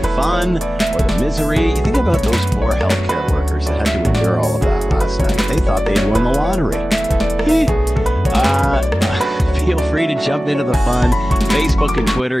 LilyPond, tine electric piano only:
\new Staff \with { instrumentName = "Tine electric piano" } { \time 4/4 \key fis \minor \tempo 4 = 157 <e a b e' a'>4 r8 <e a b e' a'>8 r8 <e a b e' a'>4 r8 | <fis a b d' fis'>4 r8 <fis a b d' fis'>4. r8 <fis a b d' fis'>8 | <fis a cis' d' fis'>4 r8 <fis a cis' d' e'>8 r8 <fis a cis' d' fis'>4 r8 | <fis a cis' e' fis'>4 r8 <fis a cis' e' fis'>4. r8 <fis a cis' e' fis'>8 |
<e a b e' a'>4 r8 <e a b e' a'>8 r8 <e a b e' a'>4 r8 | <fis a b d' fis'>4 r8 <fis a b d' fis'>4. r8 <fis a b d' fis'>8 | <fis a cis' d' fis'>4 r8 <fis a cis' d' e'>8 r8 <fis a cis' d' fis'>4 r8 | <fis a cis' e' fis'>4 r8 <fis a cis' e' fis'>4. r8 <fis a cis' e' fis'>8 | }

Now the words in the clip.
fun or the misery. You think about those poor healthcare workers that had to endure all of that last night. They thought they'd won the lottery. He. Uh, feel free to jump into the fun. Facebook and Twitter.